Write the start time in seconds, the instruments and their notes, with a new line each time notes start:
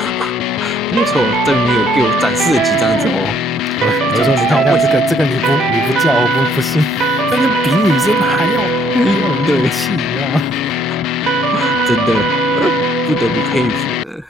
0.06 overdriven electric guitar B2 F#3
0.40 overdriven electric guitar B2 F#3
0.58 overdriven electric guitar B2 G#3
0.92 overdriven electric guitar B2 G#3
0.97 clean electric guitar D5
1.12 overdriven electric guitar B2 F#3, clean electric guitar B4
1.33 clean electric guitar A4
1.45 overdriven electric guitar B2 F#3
1.52 clean electric guitar D5
1.65 overdriven electric guitar B2 G#3, clean electric guitar B4
1.86 clean electric guitar A4
1.99 overdriven electric guitar B2 G#3
2.04 clean electric guitar D5
2.18 overdriven electric guitar E2 B2
2.22 clean electric guitar B4
2.40 clean electric guitar G4
2.53 overdriven electric guitar E2 B2, clean electric guitar E4
2.71 overdriven electric guitar E2 C#3
3.06 overdriven electric guitar E2 C#3
3.25 overdriven electric guitar E2 B2
3.59 overdriven electric guitar E2 B2
3.77 overdriven electric guitar E2 C#3
3.81 clean electric guitar B4
4.01 clean electric guitar D5
4.12 overdriven electric guitar E2 C#3
4.19 clean electric guitar E5
4.31 overdriven electric guitar E2 B2
4.37 clean electric guitar G5
4.56 clean electric guitar E5
4.66 overdriven electric guitar E2 B2
4.85 overdriven electric guitar E2 C#3
5.19 overdriven electric guitar E2 C#3
5.38 overdriven electric guitar E2 B2
5.44 clean electric guitar B4
5.60 clean electric guitar G4
5.72 overdriven electric guitar E2 B2
5.91 overdriven electric guitar E2 C#3
5.96 clean electric guitar B4
6.13 clean electric guitar B4
6.25 overdriven electric guitar E2 C#3
6.44 overdriven electric guitar E2 B2
6.78 overdriven electric guitar E2 B2
6.97 overdriven electric guitar E2 C#3, clean electric guitar B4
7.19 clean electric guitar D5
7.31 overdriven electric guitar E2 C#3
7.37 clean electric guitar B4
7.50 overdriven electric guitar E2 B2
7.55 clean electric guitar B4
7.72 clean electric guitar D5
7.84 overdriven electric guitar E2 B2
7.90 clean electric guitar B4
8.03 overdriven electric guitar E2 C#3
8.08 clean electric guitar B4
8.38 overdriven electric guitar E2 C#3
8.57 overdriven electric guitar E2 B2
8.90 overdriven electric guitar E2 B2
9.09 overdriven electric guitar E2 C#3
9.43 overdriven electric guitar E2 C#3
9.64 overdriven electric guitar E2 B2
9.98 overdriven electric guitar E2 B2
10.16 overdriven electric guitar E2 C#3
10.51 overdriven electric guitar E2 C#3
10.70 overdriven electric guitar E2 B2
11.04 overdriven electric guitar E2 B2
11.23 overdriven electric guitar E2 C#3, clean electric guitar B4
11.43 clean electric guitar D5
11.56 overdriven electric guitar E2 C#3
11.61 clean electric guitar B4
11.75 overdriven electric guitar E2 B2
11.79 clean electric guitar B4
11.98 clean electric guitar D5
12.09 overdriven electric guitar E2 B2
12.15 clean electric guitar B4
12.29 overdriven electric guitar E2 C#3, clean electric guitar B4
12.62 overdriven electric guitar E2 C#3
12.82 overdriven electric guitar E2 B2
13.16 overdriven electric guitar E2 B2
13.34 overdriven electric guitar E2 C#3
13.69 overdriven electric guitar E2 C#3
13.87 overdriven electric guitar E2 B2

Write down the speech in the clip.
没错，在米尔给我展示了几张之后，我我就说：“你看一下这个，这个你不你不叫我不不信，这就比女生还要还要有 那个气，你知道吗？真的不得不佩服了。